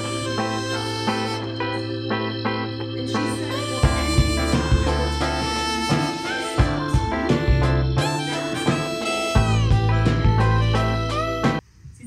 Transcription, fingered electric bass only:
3.83 4.15 D2 loud
4.18 4.68 D2 medium
4.72 6.06 D2 medium
6.60 6.94 D3 loud
6.94 7.44 D2 medium
7.48 7.94 C2 medium
7.97 9.32 D3 medium
9.36 9.67 A1 loud
9.71 10.21 A1 medium
10.25 11.59 A1 medium

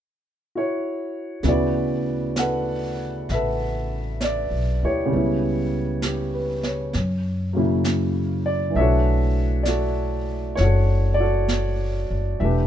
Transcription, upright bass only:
1.44 3.24 D2 medium
3.29 4.47 A1 medium
4.51 4.79 B1 soft
4.83 5.10 D2 medium
5.13 6.90 C#2 medium
6.94 8.71 F#2 medium
8.75 10.53 B1 medium
10.58 12.05 F#1 medium
12.10 12.38 F#1 medium
12.41 12.67 E1 medium

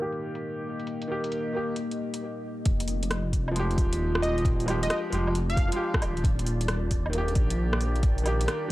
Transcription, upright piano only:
0.00 1.06 D#3 medium
0.00 1.08 A#3 medium
0.00 1.10 G4 medium
1.08 1.51 D#3 medium
1.08 1.52 A#3 medium
1.08 1.53 G4 medium
1.53 1.73 D#3 medium
1.53 1.74 A#3 medium
1.53 1.75 G4 medium
3.51 4.64 F3 medium
3.56 4.66 G#3 medium
3.56 4.68 G4 medium
4.66 5.09 F3 medium
4.66 5.11 G#3 medium
4.70 5.12 G4 loud
5.10 5.31 F3 medium
5.10 5.32 G#3 medium
5.10 5.33 G4 loud
5.68 6.21 F3 medium
5.72 6.23 G#3 medium
5.76 6.25 G4 loud
7.10 8.22 D#3 medium
7.14 8.24 A#3 medium
7.18 8.26 G4 loud
8.23 8.67 D#3 medium
8.23 8.68 A#3 medium
8.23 8.69 G4 medium
8.68 8.71 D#3 medium

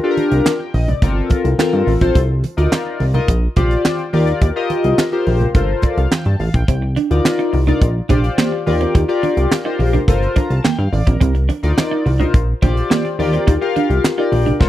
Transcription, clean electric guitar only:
6.68 6.79 C4 medium
6.82 muted clean electric guitar stroke soft
6.96 7.08 D4 medium
7.39 7.50 D#4 medium
7.53 muted clean electric guitar stroke soft
7.67 7.78 D4 medium
8.09 8.21 D4 medium
8.38 8.49 A#3 medium
8.52 muted clean electric guitar stroke soft
8.81 8.92 C4 medium
8.95 9.06 D#4 medium
9.09 muted clean electric guitar stroke soft
9.23 9.34 D4 medium
9.65 9.76 D#4 medium
9.79 muted clean electric guitar stroke soft
9.93 10.05 D4 medium
10.36 10.47 D4 medium
10.64 10.76 A#3 medium
10.79 muted clean electric guitar stroke soft
11.07 11.18 C4 medium
11.21 11.32 C4 medium
11.35 muted clean electric guitar stroke soft
11.49 11.60 D4 medium
11.91 12.03 D#4 medium
12.06 muted clean electric guitar stroke soft
12.20 12.31 D4 medium
12.62 12.74 D4 medium
12.90 13.02 A#3 medium
13.05 muted clean electric guitar stroke soft
13.33 13.44 C4 medium
13.47 13.58 D#4 medium
13.62 muted clean electric guitar stroke soft
13.76 13.87 D4 medium
14.18 14.29 D#4 medium
14.32 muted clean electric guitar stroke soft
14.46 14.58 D4 medium

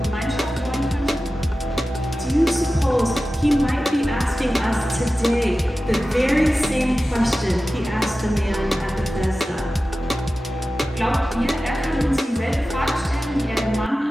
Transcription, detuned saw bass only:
0.00 0.24 A#1 loud
0.24 0.38 A1 loud
0.39 0.90 B1 loud
0.91 1.42 F1 loud
1.43 1.76 E1 loud
1.78 2.75 B1 loud
2.75 3.02 A#1 loud
3.02 3.15 A1 loud
3.16 3.67 E1 loud
4.03 4.19 F1 loud
4.21 4.54 E1 loud
4.55 5.54 B1 loud
5.54 5.76 A1 loud
5.76 5.93 G1 loud
6.46 6.62 F1 loud
6.98 7.31 E1 loud
7.33 8.70 B1 loud
8.71 9.22 E1 loud
9.58 9.74 F1 loud
9.75 10.09 E1 loud
10.10 11.47 B1 loud
11.49 12.00 E1 loud
12.36 12.52 E2 loud
12.53 12.86 E1 loud
12.88 13.86 B1 loud

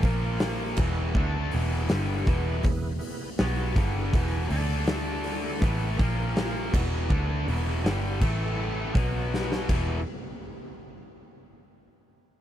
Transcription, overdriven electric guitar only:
0.05 0.78 A#2 medium
0.05 0.79 F3 loud
0.05 0.79 A#3 loud
0.79 1.15 E2 medium
0.79 1.16 B2 medium
0.79 1.16 E3 loud
1.16 1.52 D3 medium
1.16 1.53 A3 loud
1.16 1.53 D4 loud
1.53 1.89 E2 medium
1.53 1.90 B2 medium
1.53 1.90 E3 loud
1.90 2.26 G2 medium
1.90 2.27 D3 medium
1.90 2.27 G3 loud
2.27 2.63 E2 medium
2.27 2.64 B2 medium
2.27 2.64 E3 loud
2.66 2.95 E2 medium
2.66 2.95 B2 medium
3.40 3.76 B2 medium
3.40 3.76 F#3 medium
3.40 3.76 B3 loud
3.77 4.13 G2 medium
3.77 4.13 D3 medium
3.77 4.13 G3 loud
4.14 4.50 E2 medium
4.14 4.51 B2 medium
4.14 4.51 E3 loud
4.51 5.61 D3 loud
4.51 5.61 A3 medium
4.51 5.61 D4 loud
5.63 5.98 A2 loud
5.63 5.98 E3 medium
5.63 5.99 A3 loud
5.98 6.72 A#2 medium
5.98 6.72 F3 loud
5.98 6.72 A#3 loud
6.74 7.10 E2 medium
6.74 7.09 B2 medium
6.74 7.09 E3 loud
7.09 7.46 D3 medium
7.09 7.46 A3 loud
7.09 7.46 D4 loud
7.48 7.84 E2 medium
7.48 7.84 B2 loud
7.48 7.84 E3 loud
7.84 8.20 G2 medium
7.84 8.20 D3 medium
7.84 8.20 G3 medium
8.22 8.96 A2 medium
8.22 8.96 E3 loud
8.22 8.96 A3 loud
8.96 9.68 B2 medium
8.96 9.68 F#3 medium
8.96 9.68 B3 loud
9.69 9.99 E2 medium
9.69 9.99 B2 medium
9.69 10.00 E3 loud

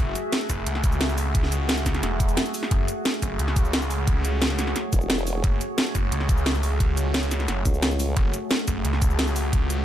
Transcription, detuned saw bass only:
0.00 0.14 F#1 loud
0.50 0.65 F#1 loud
0.67 2.02 C#2 loud
2.03 2.37 E1 loud
2.71 2.87 F#1 loud
3.22 3.38 F#1 loud
3.39 4.74 C#2 loud
5.44 5.60 F#1 loud
5.95 6.11 F#1 loud
6.12 7.47 C#2 loud
7.48 7.64 F#1 loud
8.17 8.32 F#1 loud
8.68 8.83 F#1 loud
8.85 9.84 C#2 loud

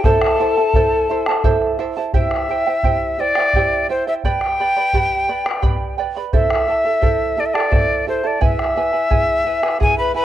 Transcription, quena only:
0.04 1.79 A5 medium
2.15 3.22 E5 medium
3.20 3.90 D5 medium
3.90 4.06 C5 medium
4.08 4.14 E5 medium
4.25 5.95 G5 loud
6.35 7.41 E5 medium
7.40 7.47 D5 medium
7.46 7.55 E5 medium
7.54 8.08 D5 medium
8.09 8.28 C5 medium
8.27 8.43 D5 medium
8.44 9.78 E5 medium
9.82 9.98 G#5 medium
9.98 10.14 B5 medium
10.15 10.24 B5 medium

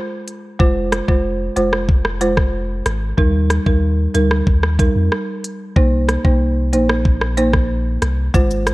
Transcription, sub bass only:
0.60 1.01 F1 loud
1.08 1.49 F1 loud
1.57 2.82 F1 medium
2.86 3.13 G#1 medium
3.18 3.59 D#2 loud
3.66 4.07 D#2 medium
4.15 4.42 D2 medium
4.47 4.88 D#2 loud
4.95 5.09 F2 medium
5.76 6.17 C2 loud
6.25 6.74 C2 loud
6.73 7.98 A#1 medium
8.02 8.29 C2 loud
8.34 8.74 G#1 loud

